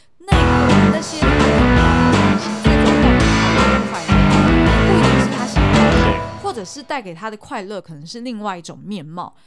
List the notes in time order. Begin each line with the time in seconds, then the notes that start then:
0.32 E1 E2 B2 E3, kick, open hi-hat
0.69 G1 G2 D3 G3, snare, open hi-hat
1.04 open hi-hat
1.22 D2 D3 A3 D4, kick
1.39 snare, open hi-hat
1.58 B1 B2 F#3 B3, kick
1.76 E1 E2 B2 E3, kick, open hi-hat
2.11 G1 G2 D3 G3, snare, open hi-hat
2.40 snare
2.48 open hi-hat
2.65 D2 D3 A3 D4, kick
2.85 snare, open hi-hat
3.02 B1 B2 F#3 B3, kick
3.20 A1 A2 E3 A3, kick, crash
3.55 C2 C3 G3 C4, snare, open hi-hat
3.94 open hi-hat
4.09 G1 G2 D3 G3, kick
4.30 snare, open hi-hat
4.47 E2 E3 B3 E4, kick
4.66 A1 A2 E3 A3, kick, open hi-hat
5.01 C2 C3 G3 C4, snare, open hi-hat
5.30 snare
5.38 open hi-hat
5.56 G1 G2 D3 G3, kick
5.73 D2 D3 A3 D4, snare, open hi-hat
5.89 E1 E3 G#3 B3 E4, kick, crash